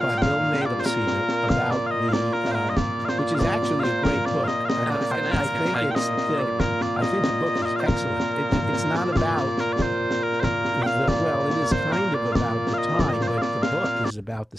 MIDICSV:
0, 0, Header, 1, 3, 480
1, 0, Start_track
1, 0, Key_signature, -2, "major"
1, 0, Tempo, 425532
1, 249, Time_signature, 6, 3, 24, 8
1, 15909, End_track
2, 0, Start_track
2, 0, Title_t, "Bagpipes"
2, 0, Program_c, 0, 109
2, 0, Note_on_c, 0, 46, 89
2, 0, Note_on_c, 0, 58, 89
2, 0, Note_on_c, 0, 65, 89
2, 9, Note_on_c, 0, 77, 111
2, 201, Note_off_c, 0, 77, 0
2, 201, Note_on_c, 0, 79, 113
2, 248, Note_off_c, 0, 79, 0
2, 248, Note_on_c, 0, 77, 113
2, 695, Note_off_c, 0, 77, 0
2, 695, Note_on_c, 0, 79, 91
2, 739, Note_off_c, 0, 79, 0
2, 739, Note_on_c, 0, 74, 91
2, 900, Note_off_c, 0, 74, 0
2, 900, Note_on_c, 0, 72, 74
2, 966, Note_off_c, 0, 72, 0
2, 966, Note_on_c, 0, 70, 93
2, 1683, Note_off_c, 0, 70, 0
2, 1683, Note_on_c, 0, 77, 108
2, 1922, Note_off_c, 0, 77, 0
2, 1922, Note_on_c, 0, 74, 87
2, 2103, Note_off_c, 0, 74, 0
2, 2103, Note_on_c, 0, 77, 98
2, 2153, Note_off_c, 0, 77, 0
2, 2153, Note_on_c, 0, 75, 98
2, 2353, Note_off_c, 0, 75, 0
2, 2353, Note_on_c, 0, 77, 93
2, 2399, Note_off_c, 0, 77, 0
2, 2399, Note_on_c, 0, 74, 93
2, 2630, Note_off_c, 0, 74, 0
2, 2630, Note_on_c, 0, 70, 80
2, 2837, Note_off_c, 0, 70, 0
2, 2837, Note_on_c, 0, 72, 87
2, 2876, Note_off_c, 0, 72, 0
2, 2876, Note_on_c, 0, 70, 87
2, 3039, Note_off_c, 0, 70, 0
2, 3039, Note_on_c, 0, 75, 78
2, 3120, Note_off_c, 0, 75, 0
2, 3120, Note_on_c, 0, 74, 93
2, 3442, Note_off_c, 0, 74, 0
2, 3442, Note_on_c, 0, 77, 82
2, 3482, Note_off_c, 0, 77, 0
2, 3482, Note_on_c, 0, 72, 82
2, 3594, Note_off_c, 0, 72, 0
2, 3594, Note_on_c, 0, 74, 86
2, 3776, Note_on_c, 0, 77, 94
2, 3777, Note_off_c, 0, 74, 0
2, 3825, Note_off_c, 0, 77, 0
2, 3825, Note_on_c, 0, 74, 94
2, 4283, Note_off_c, 0, 74, 0
2, 4283, Note_on_c, 0, 77, 95
2, 4323, Note_off_c, 0, 77, 0
2, 4323, Note_on_c, 0, 72, 95
2, 4553, Note_off_c, 0, 72, 0
2, 4553, Note_on_c, 0, 70, 98
2, 4801, Note_off_c, 0, 70, 0
2, 4801, Note_on_c, 0, 74, 93
2, 5008, Note_off_c, 0, 74, 0
2, 5008, Note_on_c, 0, 77, 94
2, 5048, Note_off_c, 0, 77, 0
2, 5048, Note_on_c, 0, 75, 94
2, 5247, Note_off_c, 0, 75, 0
2, 5247, Note_on_c, 0, 77, 92
2, 5286, Note_off_c, 0, 77, 0
2, 5286, Note_on_c, 0, 75, 92
2, 5529, Note_off_c, 0, 75, 0
2, 5529, Note_on_c, 0, 74, 91
2, 5765, Note_off_c, 0, 74, 0
2, 5765, Note_on_c, 0, 72, 96
2, 5997, Note_off_c, 0, 72, 0
2, 5997, Note_on_c, 0, 70, 95
2, 6482, Note_off_c, 0, 70, 0
2, 6482, Note_on_c, 0, 77, 96
2, 6666, Note_off_c, 0, 77, 0
2, 6666, Note_on_c, 0, 79, 93
2, 6712, Note_off_c, 0, 79, 0
2, 6712, Note_on_c, 0, 75, 93
2, 7205, Note_off_c, 0, 75, 0
2, 7205, Note_on_c, 0, 74, 89
2, 7444, Note_off_c, 0, 74, 0
2, 7444, Note_on_c, 0, 70, 90
2, 7694, Note_off_c, 0, 70, 0
2, 7694, Note_on_c, 0, 74, 93
2, 7857, Note_off_c, 0, 74, 0
2, 7857, Note_on_c, 0, 77, 72
2, 7916, Note_off_c, 0, 77, 0
2, 7916, Note_on_c, 0, 75, 86
2, 8596, Note_off_c, 0, 75, 0
2, 8596, Note_on_c, 0, 77, 91
2, 8632, Note_off_c, 0, 77, 0
2, 8632, Note_on_c, 0, 75, 91
2, 8753, Note_off_c, 0, 75, 0
2, 8753, Note_on_c, 0, 77, 64
2, 8798, Note_off_c, 0, 77, 0
2, 8798, Note_on_c, 0, 72, 64
2, 8874, Note_off_c, 0, 72, 0
2, 8874, Note_on_c, 0, 70, 76
2, 10109, Note_off_c, 0, 70, 0
2, 10109, Note_on_c, 0, 74, 88
2, 10292, Note_off_c, 0, 74, 0
2, 10292, Note_on_c, 0, 77, 97
2, 10343, Note_off_c, 0, 77, 0
2, 10343, Note_on_c, 0, 74, 97
2, 10832, Note_off_c, 0, 74, 0
2, 10832, Note_on_c, 0, 70, 98
2, 10973, Note_off_c, 0, 70, 0
2, 10973, Note_on_c, 0, 74, 74
2, 11076, Note_off_c, 0, 74, 0
2, 11076, Note_on_c, 0, 72, 86
2, 11542, Note_off_c, 0, 72, 0
2, 11542, Note_on_c, 0, 70, 93
2, 11733, Note_off_c, 0, 70, 0
2, 11733, Note_on_c, 0, 72, 97
2, 11778, Note_off_c, 0, 72, 0
2, 11778, Note_on_c, 0, 70, 97
2, 12211, Note_off_c, 0, 70, 0
2, 12211, Note_on_c, 0, 79, 104
2, 12255, Note_off_c, 0, 79, 0
2, 12255, Note_on_c, 0, 77, 104
2, 12500, Note_off_c, 0, 77, 0
2, 12500, Note_on_c, 0, 74, 91
2, 13216, Note_off_c, 0, 74, 0
2, 13216, Note_on_c, 0, 72, 112
2, 13448, Note_off_c, 0, 72, 0
2, 13448, Note_on_c, 0, 70, 96
2, 13698, Note_off_c, 0, 70, 0
2, 13698, Note_on_c, 0, 74, 97
2, 13899, Note_off_c, 0, 74, 0
2, 13899, Note_on_c, 0, 77, 99
2, 13936, Note_off_c, 0, 77, 0
2, 13936, Note_on_c, 0, 74, 99
2, 14368, Note_off_c, 0, 74, 0
2, 14368, Note_on_c, 0, 77, 99
2, 14416, Note_off_c, 0, 77, 0
2, 14416, Note_on_c, 0, 75, 99
2, 14663, Note_off_c, 0, 75, 0
2, 14663, Note_on_c, 0, 74, 107
2, 14761, Note_off_c, 0, 74, 0
2, 14761, Note_on_c, 0, 75, 69
2, 14815, Note_off_c, 0, 75, 0
2, 14815, Note_on_c, 0, 74, 94
2, 14917, Note_off_c, 0, 74, 0
2, 14917, Note_on_c, 0, 72, 71
2, 14975, Note_off_c, 0, 72, 0
2, 14975, Note_on_c, 0, 74, 93
2, 15090, Note_off_c, 0, 74, 0
2, 15090, Note_on_c, 0, 77, 92
2, 15134, Note_off_c, 0, 77, 0
2, 15134, Note_on_c, 0, 74, 92
2, 15367, Note_off_c, 0, 74, 0
2, 15367, Note_on_c, 0, 77, 96
2, 15842, Note_off_c, 0, 77, 0
2, 15842, Note_on_c, 0, 74, 98
2, 15909, Note_off_c, 0, 46, 0
2, 15909, Note_off_c, 0, 58, 0
2, 15909, Note_off_c, 0, 65, 0
2, 15909, Note_off_c, 0, 74, 0
2, 15909, End_track
3, 0, Start_track
3, 0, Title_t, "Drums"
3, 126, Note_on_c, 9, 38, 32
3, 238, Note_off_c, 9, 38, 0
3, 247, Note_on_c, 9, 35, 55
3, 247, Note_on_c, 9, 38, 102
3, 360, Note_off_c, 9, 35, 0
3, 360, Note_off_c, 9, 38, 0
3, 490, Note_on_c, 9, 38, 24
3, 603, Note_off_c, 9, 38, 0
3, 608, Note_on_c, 9, 38, 76
3, 720, Note_off_c, 9, 38, 0
3, 969, Note_on_c, 9, 38, 108
3, 1082, Note_off_c, 9, 38, 0
3, 1211, Note_on_c, 9, 38, 80
3, 1323, Note_off_c, 9, 38, 0
3, 1451, Note_on_c, 9, 38, 70
3, 1564, Note_off_c, 9, 38, 0
3, 1693, Note_on_c, 9, 35, 54
3, 1693, Note_on_c, 9, 38, 101
3, 1806, Note_off_c, 9, 35, 0
3, 1806, Note_off_c, 9, 38, 0
3, 1932, Note_on_c, 9, 38, 58
3, 2044, Note_off_c, 9, 38, 0
3, 2407, Note_on_c, 9, 38, 100
3, 2520, Note_off_c, 9, 38, 0
3, 2648, Note_on_c, 9, 38, 26
3, 2761, Note_off_c, 9, 38, 0
3, 2763, Note_on_c, 9, 38, 67
3, 2876, Note_off_c, 9, 38, 0
3, 3000, Note_on_c, 9, 38, 29
3, 3113, Note_off_c, 9, 38, 0
3, 3121, Note_on_c, 9, 35, 52
3, 3121, Note_on_c, 9, 38, 92
3, 3234, Note_off_c, 9, 35, 0
3, 3234, Note_off_c, 9, 38, 0
3, 3367, Note_on_c, 9, 38, 25
3, 3480, Note_off_c, 9, 38, 0
3, 3481, Note_on_c, 9, 38, 74
3, 3594, Note_off_c, 9, 38, 0
3, 3843, Note_on_c, 9, 35, 58
3, 3843, Note_on_c, 9, 38, 96
3, 3956, Note_off_c, 9, 35, 0
3, 3956, Note_off_c, 9, 38, 0
3, 4089, Note_on_c, 9, 38, 67
3, 4202, Note_off_c, 9, 38, 0
3, 4327, Note_on_c, 9, 38, 71
3, 4440, Note_off_c, 9, 38, 0
3, 4568, Note_on_c, 9, 35, 61
3, 4568, Note_on_c, 9, 38, 93
3, 4681, Note_off_c, 9, 35, 0
3, 4681, Note_off_c, 9, 38, 0
3, 4810, Note_on_c, 9, 38, 61
3, 4923, Note_off_c, 9, 38, 0
3, 5052, Note_on_c, 9, 38, 75
3, 5165, Note_off_c, 9, 38, 0
3, 5298, Note_on_c, 9, 38, 101
3, 5410, Note_off_c, 9, 38, 0
3, 5532, Note_on_c, 9, 38, 25
3, 5645, Note_off_c, 9, 38, 0
3, 5650, Note_on_c, 9, 38, 71
3, 5762, Note_off_c, 9, 38, 0
3, 5889, Note_on_c, 9, 38, 28
3, 6002, Note_off_c, 9, 38, 0
3, 6014, Note_on_c, 9, 35, 55
3, 6014, Note_on_c, 9, 38, 79
3, 6127, Note_off_c, 9, 35, 0
3, 6127, Note_off_c, 9, 38, 0
3, 6250, Note_on_c, 9, 38, 27
3, 6363, Note_off_c, 9, 38, 0
3, 6375, Note_on_c, 9, 38, 72
3, 6488, Note_off_c, 9, 38, 0
3, 6726, Note_on_c, 9, 38, 100
3, 6838, Note_off_c, 9, 38, 0
3, 6966, Note_on_c, 9, 38, 72
3, 7079, Note_off_c, 9, 38, 0
3, 7442, Note_on_c, 9, 35, 58
3, 7442, Note_on_c, 9, 38, 86
3, 7554, Note_off_c, 9, 35, 0
3, 7554, Note_off_c, 9, 38, 0
3, 7683, Note_on_c, 9, 38, 65
3, 7796, Note_off_c, 9, 38, 0
3, 7925, Note_on_c, 9, 38, 84
3, 8038, Note_off_c, 9, 38, 0
3, 8164, Note_on_c, 9, 38, 112
3, 8277, Note_off_c, 9, 38, 0
3, 8406, Note_on_c, 9, 38, 29
3, 8519, Note_off_c, 9, 38, 0
3, 8523, Note_on_c, 9, 38, 72
3, 8636, Note_off_c, 9, 38, 0
3, 8771, Note_on_c, 9, 38, 30
3, 8884, Note_off_c, 9, 38, 0
3, 8893, Note_on_c, 9, 35, 62
3, 8893, Note_on_c, 9, 38, 98
3, 9006, Note_off_c, 9, 35, 0
3, 9006, Note_off_c, 9, 38, 0
3, 9248, Note_on_c, 9, 38, 81
3, 9361, Note_off_c, 9, 38, 0
3, 9613, Note_on_c, 9, 35, 65
3, 9613, Note_on_c, 9, 38, 111
3, 9726, Note_off_c, 9, 35, 0
3, 9726, Note_off_c, 9, 38, 0
3, 9849, Note_on_c, 9, 38, 74
3, 9962, Note_off_c, 9, 38, 0
3, 9974, Note_on_c, 9, 38, 31
3, 10086, Note_off_c, 9, 38, 0
3, 10091, Note_on_c, 9, 38, 76
3, 10204, Note_off_c, 9, 38, 0
3, 10213, Note_on_c, 9, 38, 30
3, 10326, Note_off_c, 9, 38, 0
3, 10328, Note_on_c, 9, 35, 65
3, 10328, Note_on_c, 9, 38, 94
3, 10441, Note_off_c, 9, 35, 0
3, 10441, Note_off_c, 9, 38, 0
3, 10570, Note_on_c, 9, 38, 62
3, 10682, Note_off_c, 9, 38, 0
3, 10686, Note_on_c, 9, 38, 30
3, 10799, Note_off_c, 9, 38, 0
3, 10802, Note_on_c, 9, 38, 76
3, 10915, Note_off_c, 9, 38, 0
3, 11042, Note_on_c, 9, 35, 57
3, 11042, Note_on_c, 9, 38, 105
3, 11155, Note_off_c, 9, 35, 0
3, 11155, Note_off_c, 9, 38, 0
3, 11401, Note_on_c, 9, 38, 73
3, 11514, Note_off_c, 9, 38, 0
3, 11645, Note_on_c, 9, 38, 29
3, 11758, Note_off_c, 9, 38, 0
3, 11764, Note_on_c, 9, 35, 53
3, 11764, Note_on_c, 9, 38, 85
3, 11877, Note_off_c, 9, 35, 0
3, 11877, Note_off_c, 9, 38, 0
3, 12010, Note_on_c, 9, 38, 61
3, 12123, Note_off_c, 9, 38, 0
3, 12252, Note_on_c, 9, 38, 68
3, 12365, Note_off_c, 9, 38, 0
3, 12493, Note_on_c, 9, 35, 59
3, 12493, Note_on_c, 9, 38, 94
3, 12606, Note_off_c, 9, 35, 0
3, 12606, Note_off_c, 9, 38, 0
3, 12852, Note_on_c, 9, 38, 25
3, 12965, Note_off_c, 9, 38, 0
3, 12975, Note_on_c, 9, 38, 72
3, 13087, Note_off_c, 9, 38, 0
3, 13093, Note_on_c, 9, 38, 28
3, 13206, Note_off_c, 9, 38, 0
3, 13213, Note_on_c, 9, 35, 55
3, 13213, Note_on_c, 9, 38, 89
3, 13326, Note_off_c, 9, 35, 0
3, 13326, Note_off_c, 9, 38, 0
3, 13451, Note_on_c, 9, 38, 65
3, 13564, Note_off_c, 9, 38, 0
3, 13574, Note_on_c, 9, 38, 30
3, 13687, Note_off_c, 9, 38, 0
3, 13812, Note_on_c, 9, 38, 28
3, 13925, Note_off_c, 9, 38, 0
3, 13935, Note_on_c, 9, 35, 57
3, 13935, Note_on_c, 9, 38, 102
3, 14048, Note_off_c, 9, 35, 0
3, 14048, Note_off_c, 9, 38, 0
3, 14292, Note_on_c, 9, 38, 73
3, 14404, Note_off_c, 9, 38, 0
3, 14532, Note_on_c, 9, 38, 31
3, 14645, Note_off_c, 9, 38, 0
3, 14652, Note_on_c, 9, 35, 58
3, 14652, Note_on_c, 9, 38, 91
3, 14765, Note_off_c, 9, 35, 0
3, 14765, Note_off_c, 9, 38, 0
3, 14897, Note_on_c, 9, 38, 65
3, 15010, Note_off_c, 9, 38, 0
3, 15137, Note_on_c, 9, 38, 76
3, 15249, Note_off_c, 9, 38, 0
3, 15376, Note_on_c, 9, 38, 109
3, 15488, Note_off_c, 9, 38, 0
3, 15614, Note_on_c, 9, 38, 81
3, 15727, Note_off_c, 9, 38, 0
3, 15740, Note_on_c, 9, 38, 30
3, 15853, Note_off_c, 9, 38, 0
3, 15854, Note_on_c, 9, 38, 75
3, 15909, Note_off_c, 9, 38, 0
3, 15909, End_track
0, 0, End_of_file